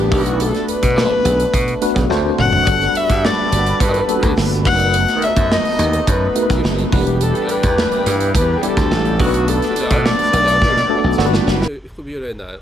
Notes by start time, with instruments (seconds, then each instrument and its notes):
Already playing: slap bass A1, tine electric piano G3 B3 D4 E4 A#4 B4, analog synth pad B3 D4, viola G4
0.11 slap bass B1, tine electric piano A3 B3 D4 F#4 A#4, analog synth pad A3, viola F#4, kick, open hi-hat
0.18 tine electric piano B4
0.26 closed hi-hat
0.40 viola A4, closed hi-hat
0.54 snare, closed hi-hat
0.68 viola B4, closed hi-hat
0.83 slap bass B2, kick, closed hi-hat
0.98 snare
1.25 slap bass B1, closed hi-hat
1.40 closed hi-hat
1.54 slap bass B2, kick, closed hi-hat
1.68 closed hi-hat
1.81 tine electric piano A3 B3 D4 F#4 B4, closed hi-hat
1.96 slap bass B1, kick, snare, closed hi-hat
2.09 slap bass D2, analog synth pad D3 C4 F#4, tine electric piano A3 C4 D4 F#4 C5, snare
2.38 slap bass F#1, viola F#5, mid tom
2.53 floor tom
2.66 slap bass G1, tine electric piano G3 B3 D4 F#4 A4, analog synth pad G3 A4 B4, kick, closed hi-hat
2.81 snare, closed hi-hat
2.95 viola E5, closed hi-hat
3.10 slap bass G2, kick, closed hi-hat
3.25 viola D5, snare
3.52 slap bass G1, closed hi-hat
3.66 closed hi-hat
3.80 slap bass G2, viola B4, kick, closed hi-hat
3.94 closed hi-hat
4.08 tine electric piano G3 A#3 D4 F#4 A4, closed hi-hat
4.15 tine electric piano B3
4.23 slap bass D2, kick, closed hi-hat
4.37 slap bass G1, snare
4.64 slap bass F#1, tine electric piano A3 B3 D4 F#4 B4, analog synth pad A3 B3 D#4, viola F#5, kick, open hi-hat
4.72 tine electric piano D#4
4.80 closed hi-hat
4.94 closed hi-hat
5.08 snare, closed hi-hat
5.22 viola E5, closed hi-hat
5.36 slap bass F#2, kick, closed hi-hat
5.52 viola D#5, snare
5.65 closed hi-hat
5.79 slap bass D#2, closed hi-hat
5.93 closed hi-hat
6.07 slap bass F#2, viola B4, kick, closed hi-hat
6.35 tine electric piano A3 B3 D#4 F#4 A#4, closed hi-hat
6.43 tine electric piano B4
6.50 slap bass B1, kick, snare, closed hi-hat
6.64 slap bass F#1, snare
6.78 closed hi-hat
6.92 slap bass E1, analog synth pad E3 D4 G4, tine electric piano G3 B3 D4 E4 B4, viola G4, kick, open hi-hat
7.07 closed hi-hat
7.21 viola A4, closed hi-hat
7.35 closed hi-hat
7.49 viola B4, closed hi-hat
7.63 slap bass E2, kick, closed hi-hat
7.78 snare
7.92 closed hi-hat
8.06 slap bass G2, closed hi-hat
8.20 closed hi-hat
8.35 slap bass E2, viola B4, kick, closed hi-hat
8.57 viola G#4
8.62 tine electric piano G3 B3 D4 E4 G4, viola A4, closed hi-hat
8.77 slap bass D2, kick, snare, closed hi-hat
8.91 slap bass A1, snare
9.05 closed hi-hat
9.19 slap bass B1, tine electric piano A3 B3 D4 F#4 A4, analog synth pad A3 B3 D4, viola F#4, kick, open hi-hat
9.26 tine electric piano B4
9.34 closed hi-hat
9.48 viola A4, closed hi-hat
9.62 snare, closed hi-hat
9.76 closed hi-hat
9.90 slap bass B2, kick, closed hi-hat
10.05 viola D5, snare
10.19 closed hi-hat
10.33 slap bass B1, closed hi-hat
10.48 closed hi-hat
10.62 slap bass B2, kick, snare
10.77 snare
10.89 tine electric piano A3 B3 D4 F#4 A4
11.04 slap bass B1
11.18 slap bass G1, tine electric piano G3 B3 D4 F#4 A4, analog synth pad G3 F#4 B4, snare
11.25 tine electric piano B4
11.34 snare
11.47 slap bass F#1, snare
11.62 snare